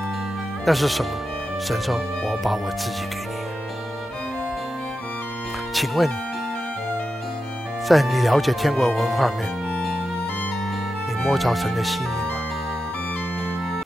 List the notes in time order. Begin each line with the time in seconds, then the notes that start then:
Already playing: G2 G4 A5
0.13 A#3 D4 G4
0.37 G5
0.58 D2 D5 F5
0.81 D#5
1.02 A#3 D4 G4 F5
1.25 D#5
1.47 F#2 D5
1.70 C5
1.91 C4 D4 A4 D5
2.14 D#5
2.36 G2 D5
2.57 F5
2.81 A#3 D4 G4
3.02 D#5
3.24 A2 A#4 D5
3.47 C5
3.68 A#3 D4 G4 D5
4.12 C3 C5 D#5
4.34 F5
4.57 A#3 D4 G4
4.79 G5
5.00 A#2 A#4 D6
5.22 C6
5.45 A#3 D4 F4
5.66 A#5
5.88 A#3 F5 A5
6.11 G5
6.33 A#3 D4 F4 A5
6.55 G5
6.76 A2 F5
7.00 D#5
7.21 C4 D#4 F4 F5
7.44 G5
7.66 A#2 D5 F5
7.88 A5
8.10 A#3 D4 F4
8.32 G5
8.53 A2 C5 F5
8.76 D#5
8.97 A#3 D4 F4 F5
9.39 F2 A#4 G5
9.64 A5
9.84 A#3 D4 F4
10.08 A#5
10.29 G2 A4 C6
10.52 A#5
10.72 A#3 D4 G4
10.95 A5
11.17 F2 G5
11.40 F5
11.61 A#3 D4 G4 G5
11.84 A5
12.05 D#2 G4 A#5
12.29 C6
12.50 A#3 D#4 G4 A#5
12.93 F2 A4 D6
13.16 C6
13.37 A3 C4 C5
13.60 A#5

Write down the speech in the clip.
那是什么？神说：“我把我自己给你。”请问，在你了解天国文化面，你摸着神的心意吗？